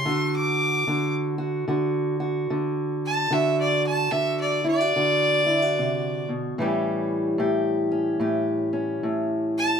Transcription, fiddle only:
0.00 0.33 C6 medium
0.36 1.14 D6 medium
3.06 3.35 A5 medium
3.33 3.59 E5 medium
3.60 3.86 D5 medium
3.87 4.13 A5 medium
4.11 4.39 E5 medium
4.40 4.67 D5 medium
4.68 6.27 D5 loud
9.58 9.80 A5 loud

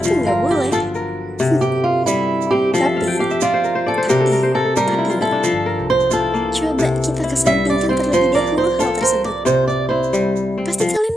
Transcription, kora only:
0.00 0.78 E4 medium
0.00 0.72 F4 medium
0.00 1.01 G4 medium
0.00 0.34 A4 medium
0.00 0.34 C5 medium
0.05 1.44 F3 medium
0.28 0.95 A#4 medium
0.72 2.23 F4 medium
0.95 2.22 A#4 medium
1.40 2.79 C3 medium
2.07 2.79 G3 medium
2.52 4.32 C4 medium
2.74 4.14 F3 medium
2.85 3.25 E5 medium
2.97 3.19 F5 medium
3.07 4.01 G5 medium
3.19 4.19 F5 medium
3.31 4.34 E5 medium
3.42 4.87 F4 medium
3.42 3.86 D5 medium
3.54 3.75 C5 medium
3.64 4.09 A#4 medium
3.75 3.97 C5 medium
3.86 4.97 D5 medium
3.98 4.43 C5 medium
4.09 5.48 C3 medium
4.09 4.31 A#4 medium
4.21 4.60 A4 medium
4.32 4.54 A#4 medium
4.43 5.62 C5 medium
4.54 5.66 A#4 medium
4.65 5.72 A4 medium
4.76 5.48 G3 medium
4.76 6.18 G4 medium
4.87 5.09 F4 medium
4.98 5.20 E4 medium
5.10 6.11 F4 medium
5.21 5.50 E4 medium
5.32 7.00 D4 medium
5.44 6.82 F3 medium
5.66 6.93 A#4 medium
6.11 7.30 F4 medium
6.34 8.27 A#3 medium
6.79 8.17 C3 medium
7.24 8.19 E4 medium
7.46 8.17 G3 medium
7.90 9.70 C4 medium
8.13 9.51 F3 medium
8.35 9.01 A#4 medium
8.79 9.96 F4 medium
9.01 10.28 A#4 medium
9.45 10.85 C3 medium
9.90 10.86 E4 medium
10.13 10.85 G3 medium
10.58 10.96 C4 medium
10.80 10.96 F3 medium

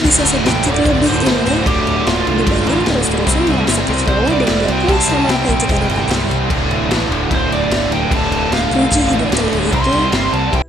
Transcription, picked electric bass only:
0.05 0.20 D1 loud
0.23 0.39 D1 medium
0.44 0.59 A1 loud
0.64 0.80 D1 loud
0.85 1.00 D1 medium
1.05 1.20 D1 medium
1.25 1.41 G1 medium
1.45 1.61 D1 loud
1.66 1.81 D1 loud
1.86 2.02 D1 loud
2.07 2.22 D1 loud
2.27 2.42 C2 loud
2.47 2.62 G1 medium
2.67 2.82 A1 medium
2.88 3.03 D1 medium
3.08 3.23 D1 medium
3.27 3.42 C2 loud
3.48 3.63 C2 medium
3.68 3.83 G1 loud
3.89 4.03 C2 loud
4.08 4.23 C2 medium
4.28 4.43 C2 medium
4.50 4.64 F1 medium
4.68 4.84 C2 medium
4.88 5.04 C2 loud
5.08 5.24 C2 loud
5.28 5.43 C2 medium
5.49 5.64 A#1 loud
5.69 5.84 F1 medium
5.88 6.04 G1 medium
6.08 6.24 C2 medium
6.29 6.44 C2 medium
6.50 6.65 D1 loud
6.68 6.84 D1 medium
6.88 7.04 A1 loud
7.09 7.25 D1 loud
7.31 7.46 D1 loud
7.49 7.65 D1 medium
7.70 7.86 G1 loud
7.90 8.05 D1 medium
8.11 8.26 D1 loud
8.29 8.45 D1 medium
8.51 8.66 D1 medium
8.70 8.86 C2 loud
8.91 9.07 G1 medium
9.10 9.26 A1 medium
9.31 9.46 D1 loud
9.52 9.68 D1 medium
9.73 9.88 C2 loud
9.92 10.08 C2 loud
10.12 10.28 G1 medium
10.32 10.48 C2 loud
10.53 10.62 C2 medium

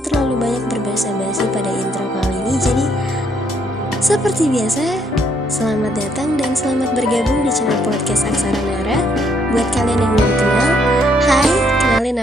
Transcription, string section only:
0.14 1.39 A3 soft
0.14 8.89 C4 soft
0.14 2.63 E4 soft
0.14 5.13 G5 medium
1.41 2.65 A#3 medium
2.66 5.15 C3 medium
2.66 5.15 G#3 soft
2.66 5.15 F4 soft
5.17 7.65 A3 medium
5.17 10.15 D4 medium
5.17 7.66 F#4 medium
7.68 8.91 G3 medium
7.68 10.16 F4 medium
8.93 10.17 G3 medium
8.93 10.17 B3 soft

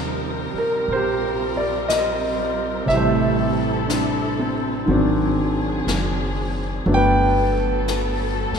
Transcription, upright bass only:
0.00 0.50 D#2 medium
0.54 muted upright bass stroke soft
0.88 2.84 A#1 medium
2.87 4.84 A1 medium
4.87 5.84 G#1 medium
5.87 6.83 F#1 medium
6.86 8.48 G1 medium
8.52 muted upright bass stroke soft

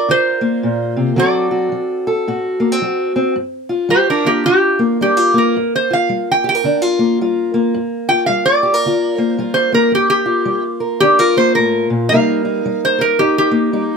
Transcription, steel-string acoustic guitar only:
0.00 1.15 A#4 medium
0.09 0.59 D3 medium
0.09 1.16 F4 medium
0.41 1.17 A#3 medium
0.63 0.97 A#2 medium
0.96 1.16 C3 medium
1.16 1.67 D3 medium
1.16 1.71 F#3 medium
1.16 2.59 C4 medium
1.16 1.50 F#4 medium
1.16 2.06 A4 medium
1.51 2.27 F#4 medium
1.72 2.23 F#3 medium
2.07 3.34 A4 medium
2.28 2.78 A2 medium
2.28 2.82 F#4 medium
2.60 2.72 A#3 medium
2.72 3.15 C4 soft
2.82 3.32 F#3 medium
2.82 3.34 F#4 medium
3.16 3.34 C4 medium
3.36 3.86 G2 medium
3.69 4.24 F4 medium
3.89 4.40 G3 medium
4.25 4.46 F4 medium
4.46 4.96 D3 medium
4.46 5.01 F4 medium
4.79 5.34 A#3 medium
5.01 5.51 G3 medium
5.01 5.17 D4 medium
5.17 5.55 F4 medium
5.34 6.99 A#3 medium
5.56 6.06 G2 medium
5.91 6.65 F4 medium
6.09 6.60 G3 medium
6.44 6.55 G4 medium
6.55 7.74 A#4 medium
6.64 7.14 D3 medium
6.64 6.82 D4 medium
6.82 7.19 F4 medium
6.99 7.54 A#3 medium
7.21 7.70 G3 medium
7.21 7.77 F4 medium
7.54 9.18 A#3 medium
7.74 8.24 G2 medium
8.09 8.87 F4 medium
8.29 8.79 G3 medium
8.63 8.74 G4 medium
8.74 9.92 A#4 medium
8.86 9.34 D3 medium
8.86 9.38 F4 medium
9.18 9.72 A#3 medium
9.38 9.88 G3 medium
9.38 9.90 F4 medium
9.72 11.36 A#3 medium
9.92 10.42 G2 medium
10.26 11.01 F4 medium
10.45 10.96 G3 medium
10.80 12.13 A#4 medium
11.01 11.51 D3 medium
11.01 11.19 D4 medium
11.19 12.11 F4 soft
11.37 12.12 A#3 medium
11.57 11.90 A2 medium
11.90 12.10 A#2 medium
12.11 12.61 C3 medium
12.11 12.65 G3 medium
12.11 13.51 A#3 medium
12.11 12.44 D#4 medium
12.11 12.98 A#4 medium
12.45 13.20 D#4 medium
12.65 13.16 G3 medium
12.99 13.97 A#4 medium
13.20 13.70 G2 medium
13.20 13.72 D#4 medium
13.51 13.97 A#3 medium
13.73 13.97 G3 medium
13.73 13.97 D#4 medium

